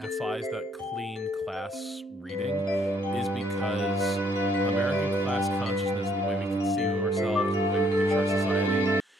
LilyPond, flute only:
\new Staff \with { instrumentName = "Flute" } { \time 6/4 \key a \minor \tempo 4 = 160 r4 e''8 r1 r8 | \key g \mixolydian r4 e''8 r2 g''8 r2 | r4 e''8 r2 g''8 r2 | r4 e''8 d'''8 r4. g''8 r2 | }